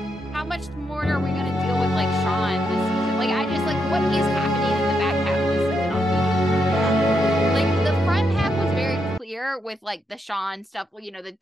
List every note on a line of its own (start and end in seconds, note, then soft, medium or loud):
0.00 1.05 C#3 medium
0.00 0.64 E3 medium
0.00 0.15 G#3 soft
0.00 0.16 G#3 medium
0.00 0.64 C#4 medium
0.00 1.63 C#4 soft
0.00 0.58 E4 soft
0.00 0.60 E4 medium
0.00 0.59 G#4 medium
0.00 0.60 G#5 medium
0.15 0.92 C#2 medium
0.15 0.59 C#3 medium
0.15 1.05 G#3 soft
0.59 1.01 E3 medium
0.59 1.05 E4 soft
1.01 3.44 F#2 medium
1.01 3.52 F#2 medium
1.01 2.22 F#2 loud
1.01 2.62 F#3 loud
1.01 3.44 F#3 medium
1.01 5.88 C#4 medium
1.01 3.45 F#4 medium
1.01 2.62 A4 loud
1.01 3.44 A4 medium
1.01 3.49 A4 medium
1.01 2.68 F#5 loud
1.23 3.52 C#3 medium
1.43 3.27 A3 medium
1.85 2.63 A4 medium
1.85 2.24 C#5 medium
2.26 2.66 C#5 medium
2.47 4.90 C#6 medium
2.65 3.47 A3 loud
2.65 3.07 F#4 medium
2.65 3.47 C#5 medium
2.65 3.07 C#5 medium
2.65 3.48 A5 loud
2.87 3.52 A4 medium
3.08 3.48 C#4 medium
3.08 4.28 C#5 medium
3.46 5.95 F2 medium
3.46 5.88 F2 medium
3.46 5.07 G#3 loud
3.46 5.88 G#3 medium
3.46 5.88 C#4 medium
3.46 3.89 F4 medium
3.46 5.90 G#4 medium
3.46 5.93 G#4 medium
3.46 5.08 C#5 loud
3.46 5.13 G#5 loud
3.68 5.95 C#3 medium
3.89 5.71 G#3 medium
3.89 4.30 F#4 medium
4.09 7.99 C#4 medium
4.29 5.93 G#4 medium
4.29 4.69 C#5 medium
4.71 5.10 C#5 medium
4.91 7.32 C#6 medium
5.11 5.72 C#3 loud
5.11 5.72 F4 loud
5.11 5.73 C#5 loud
5.11 5.51 C#5 medium
5.32 5.95 G#4 medium
5.52 6.71 C#5 medium
5.72 5.93 F3 loud
5.72 5.96 G#3 medium
5.72 5.92 G#4 medium
5.72 5.92 F5 loud
5.90 9.18 F#2 loud
5.90 8.37 F#2 loud
5.90 6.70 F#3 loud
5.90 8.32 A3 loud
5.90 8.20 C#4 medium
5.90 7.49 C#4 loud
5.90 8.33 C#4 loud
5.90 8.33 F#4 medium
5.90 8.20 A4 medium
5.90 6.71 A4 loud
5.90 6.32 A4 medium
5.90 6.74 F#5 loud
6.13 8.40 C#3 medium
6.32 8.16 A3 medium
6.32 6.72 F#4 loud
6.52 9.00 F#4 medium
6.70 8.35 E3 loud
6.70 8.35 G#4 loud
6.70 7.13 A4 medium
6.70 7.95 C#5 medium
6.70 8.09 E5 loud
7.13 7.54 G#4 medium
7.13 7.53 F#5 medium
7.33 8.40 C#6 medium
7.54 8.37 B3 medium
7.54 7.95 A4 medium
7.54 9.18 F#5 medium
7.95 8.37 B4 medium
7.95 8.41 C#5 medium
8.17 8.79 A3 medium
8.37 9.18 F#2 medium
8.37 9.18 E3 medium
8.37 9.18 F#3 medium
8.37 9.18 A3 medium
8.37 9.18 D4 medium
8.37 9.18 F#4 medium
8.37 9.18 G#4 medium
8.37 9.18 A4 medium
8.37 9.18 E5 medium
8.59 9.18 F#3 soft
8.80 9.18 A3 soft
9.01 9.18 F#4 soft